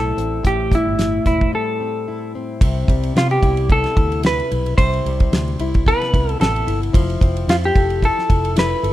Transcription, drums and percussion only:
0.18 closed hi-hat medium
0.45 kick loud
0.45 closed hi-hat medium
0.71 kick medium
0.71 closed hi-hat medium
0.99 snare medium
0.99 closed hi-hat medium
1.26 kick medium
1.26 closed hi-hat medium
1.41 kick medium
2.61 kick loud
2.61 ride medium
2.88 kick loud
2.88 ride medium
3.03 ride soft
3.16 snare loud
3.16 ride medium
3.31 ride soft
3.43 kick medium
3.43 ride medium
3.57 ride soft
3.70 kick medium
3.70 ride medium
3.84 snare soft
3.84 ride soft
3.97 kick loud
3.97 ride medium
4.12 ride soft
4.23 snare loud
4.23 ride medium
4.40 ride soft
4.52 ride medium
4.66 ride soft
4.78 kick loud
4.78 ride medium
4.94 ride soft
5.06 ride medium
5.20 kick medium
5.20 ride soft
5.33 snare loud
5.33 ride medium
5.48 ride soft
5.59 ride medium
5.74 kick medium
5.74 ride soft
5.86 kick medium
5.86 ride medium
6.02 snare soft
6.02 ride soft
6.14 kick medium
6.14 ride medium
6.29 ride soft
6.41 snare loud
6.41 ride medium
6.56 ride soft
6.68 ride medium
6.83 ride soft
6.94 kick loud
6.94 ride medium
7.10 ride soft
7.21 kick loud
7.21 ride medium
7.37 ride soft
7.49 snare loud
7.49 ride medium
7.64 ride soft
7.75 kick loud
7.75 ride medium
7.90 ride soft
8.02 kick medium
8.02 ride medium
8.19 snare soft
8.30 kick loud
8.30 ride medium
8.45 ride soft
8.56 snare loud
8.56 ride medium
8.84 ride medium

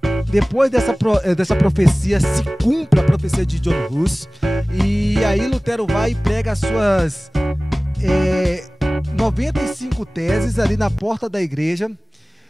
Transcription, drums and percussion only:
0.04 kick medium
0.04 cross-stick medium
0.04 open hi-hat medium
0.27 closed hi-hat medium
0.41 kick loud
0.41 cross-stick loud
0.41 closed hi-hat medium
0.65 closed hi-hat soft
0.78 kick medium
0.78 open hi-hat medium
1.01 closed hi-hat soft
1.14 kick loud
1.14 closed hi-hat medium
1.50 kick medium
1.50 closed hi-hat medium
1.87 kick loud
1.87 cross-stick loud
1.87 closed hi-hat medium
2.10 closed hi-hat soft
2.23 kick medium
2.23 open hi-hat medium
2.47 closed hi-hat soft
2.60 kick loud
2.60 closed hi-hat medium
2.96 kick loud
2.96 cross-stick medium
2.96 closed hi-hat medium
3.19 closed hi-hat soft
3.33 kick loud
3.33 cross-stick loud
3.33 closed hi-hat medium
3.56 closed hi-hat soft
3.70 kick medium
3.70 open hi-hat medium
3.92 closed hi-hat soft
4.06 kick loud
4.06 closed hi-hat medium
4.42 kick medium
4.42 open hi-hat soft
4.80 kick loud
4.80 cross-stick loud
4.80 closed hi-hat medium
5.03 closed hi-hat medium
5.16 kick medium
5.16 open hi-hat medium
5.39 closed hi-hat soft
5.53 kick medium
5.53 closed hi-hat medium
5.89 kick medium
5.89 closed hi-hat medium
6.12 closed hi-hat medium
6.26 kick loud
6.26 cross-stick loud
6.26 closed hi-hat medium
6.49 closed hi-hat soft
6.63 kick medium
6.63 open hi-hat medium
6.85 closed hi-hat soft
6.99 kick loud
6.99 closed hi-hat medium
7.34 kick medium
7.34 closed hi-hat medium
7.72 kick loud
7.72 cross-stick loud
7.72 closed hi-hat medium
7.95 closed hi-hat medium
8.08 kick loud
8.08 open hi-hat medium
8.31 closed hi-hat soft
8.45 kick loud
8.45 closed hi-hat medium
8.81 kick medium
8.81 closed hi-hat medium
9.04 closed hi-hat medium
9.19 kick loud
9.19 cross-stick loud
9.19 closed hi-hat medium
9.42 closed hi-hat soft
9.55 kick medium
9.55 open hi-hat medium
9.79 closed hi-hat soft
9.91 kick loud
9.91 closed hi-hat medium
10.28 kick medium
10.28 closed hi-hat medium
10.65 kick loud
10.65 cross-stick loud
10.65 closed hi-hat medium
10.88 closed hi-hat medium

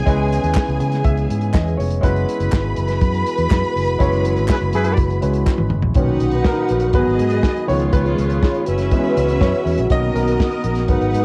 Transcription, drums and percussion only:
0.07 kick medium
0.07 closed hi-hat medium
0.32 closed hi-hat medium
0.43 closed hi-hat soft
0.55 kick loud
0.55 snare loud
0.55 clap medium
0.68 closed hi-hat soft
0.80 closed hi-hat medium
0.92 snare soft
0.92 closed hi-hat soft
1.04 kick loud
1.04 closed hi-hat medium
1.17 closed hi-hat soft
1.30 closed hi-hat medium
1.41 closed hi-hat soft
1.54 kick loud
1.54 snare loud
1.54 clap medium
1.68 closed hi-hat soft
1.80 open hi-hat medium
1.91 closed hi-hat soft
2.03 kick loud
2.03 closed hi-hat medium
2.16 closed hi-hat soft
2.29 closed hi-hat medium
2.40 closed hi-hat soft
2.52 kick loud
2.52 snare loud
2.52 clap medium
2.76 closed hi-hat medium
2.88 snare soft
2.88 closed hi-hat soft
3.01 kick loud
3.01 closed hi-hat medium
3.14 closed hi-hat soft
3.26 closed hi-hat medium
3.38 closed hi-hat soft
3.50 kick loud
3.50 snare loud
3.50 clap medium
3.65 closed hi-hat soft
3.76 open hi-hat medium
3.87 closed hi-hat medium
4.00 kick loud
4.00 closed hi-hat medium
4.13 closed hi-hat soft
4.25 closed hi-hat medium
4.36 closed hi-hat soft
4.48 kick loud
4.48 snare loud
4.48 clap medium
4.61 closed hi-hat soft
4.73 closed hi-hat medium
4.84 closed hi-hat medium
4.97 kick loud
4.97 closed hi-hat medium
5.10 closed hi-hat soft
5.22 closed hi-hat medium
5.33 closed hi-hat soft
5.46 kick loud
5.46 snare medium
5.46 clap medium
5.58 high tom medium
5.70 mid tom medium
5.83 floor tom medium
5.95 kick loud
5.95 closed hi-hat medium
6.20 closed hi-hat medium
6.32 closed hi-hat soft
6.45 kick loud
6.45 snare loud
6.69 closed hi-hat medium
6.80 closed hi-hat soft
6.93 kick loud
6.93 closed hi-hat medium
7.19 closed hi-hat medium
7.30 closed hi-hat soft
7.43 kick loud
7.43 snare loud
7.57 closed hi-hat soft
7.69 open hi-hat medium
7.80 closed hi-hat soft
7.93 kick loud
7.93 closed hi-hat medium
8.06 closed hi-hat soft
8.18 closed hi-hat medium
8.30 closed hi-hat soft
8.43 kick loud
8.43 snare loud
8.54 closed hi-hat soft
8.66 closed hi-hat medium
8.78 snare soft
8.78 closed hi-hat medium
8.91 kick medium
8.91 closed hi-hat medium
9.17 closed hi-hat medium
9.28 closed hi-hat soft
9.41 kick loud
9.41 snare loud
9.54 closed hi-hat soft
9.67 open hi-hat medium
9.78 closed hi-hat soft
9.90 kick medium
9.90 closed hi-hat medium
10.16 closed hi-hat medium
10.27 closed hi-hat soft
10.40 kick loud
10.40 snare loud
10.52 closed hi-hat soft
10.64 closed hi-hat medium
10.75 snare soft
10.75 closed hi-hat medium
10.88 kick loud
10.88 closed hi-hat medium
11.02 closed hi-hat soft
11.14 closed hi-hat medium

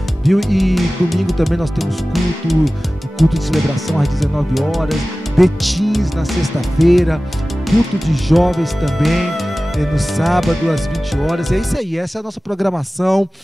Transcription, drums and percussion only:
0.08 kick loud
0.08 closed hi-hat medium
0.26 closed hi-hat soft
0.43 closed hi-hat medium
0.60 closed hi-hat medium
0.77 snare loud
0.77 closed hi-hat medium
1.12 closed hi-hat medium
1.29 closed hi-hat medium
1.46 kick loud
1.46 closed hi-hat medium
1.81 closed hi-hat medium
1.98 closed hi-hat medium
2.15 snare loud
2.15 closed hi-hat medium
2.50 closed hi-hat medium
2.67 closed hi-hat medium
2.84 kick loud
2.84 closed hi-hat medium
3.02 closed hi-hat soft
3.19 closed hi-hat medium
3.36 closed hi-hat medium
3.53 snare loud
3.53 closed hi-hat medium
3.88 closed hi-hat medium
4.05 closed hi-hat medium
4.22 kick loud
4.22 closed hi-hat medium
4.57 closed hi-hat medium
4.74 closed hi-hat medium
4.91 snare loud
4.91 closed hi-hat medium
5.26 closed hi-hat medium
5.43 closed hi-hat medium
5.60 kick loud
5.60 closed hi-hat medium
5.78 closed hi-hat soft
5.95 closed hi-hat medium
6.12 closed hi-hat medium
6.29 snare loud
6.29 closed hi-hat medium
6.64 closed hi-hat medium
6.81 closed hi-hat soft
6.98 kick loud
6.98 closed hi-hat medium
7.33 closed hi-hat medium
7.50 closed hi-hat medium
7.67 snare loud
7.67 closed hi-hat medium
7.84 closed hi-hat soft
8.01 closed hi-hat medium
8.19 closed hi-hat medium
8.36 kick loud
8.36 closed hi-hat medium
8.53 closed hi-hat soft
8.70 closed hi-hat medium
8.88 closed hi-hat soft
9.05 snare loud
9.05 closed hi-hat medium
9.40 closed hi-hat medium
9.57 closed hi-hat soft
9.74 kick loud
9.74 closed hi-hat medium
10.09 closed hi-hat medium
10.26 closed hi-hat soft
10.43 snare loud
10.43 closed hi-hat medium
10.78 closed hi-hat medium
10.95 closed hi-hat soft
11.12 kick loud
11.12 closed hi-hat medium
11.29 closed hi-hat soft
11.46 closed hi-hat medium
11.64 closed hi-hat soft

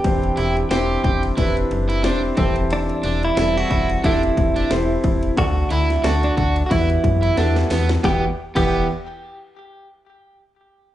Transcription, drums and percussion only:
0.04 kick loud
0.04 ride medium
0.23 ride soft
0.37 ride medium
0.57 ride soft
0.71 snare loud
0.71 ride medium
1.04 kick medium
1.04 ride soft
1.23 ride soft
1.38 kick medium
1.38 ride medium
1.57 ride soft
1.71 ride medium
1.90 ride soft
2.04 snare loud
2.04 ride medium
2.37 kick loud
2.37 ride medium
2.56 ride soft
2.70 ride medium
2.89 ride soft
3.03 ride medium
3.23 ride soft
3.37 snare loud
3.37 ride medium
3.71 kick medium
3.71 ride soft
3.90 ride soft
4.04 kick medium
4.04 ride medium
4.23 ride soft
4.37 kick medium
4.37 ride medium
4.56 ride soft
4.71 snare loud
4.71 ride medium
5.04 kick loud
5.04 ride medium
5.23 ride soft
5.37 kick loud
5.37 ride medium
5.70 ride medium
5.90 snare soft
5.90 ride soft
6.04 snare loud
6.04 ride medium
6.23 ride soft
6.37 kick medium
6.37 ride soft
6.56 ride soft
6.71 kick medium
6.71 ride medium
6.90 ride soft
7.04 kick medium
7.04 ride medium
7.23 ride soft
7.37 snare medium
7.37 ride medium
7.56 snare medium
7.56 ride soft
7.70 snare loud
7.70 open hi-hat medium
7.70 ride medium
7.89 snare loud
7.89 ride soft
8.04 kick loud
8.04 snare medium
8.56 kick loud
8.56 crash medium

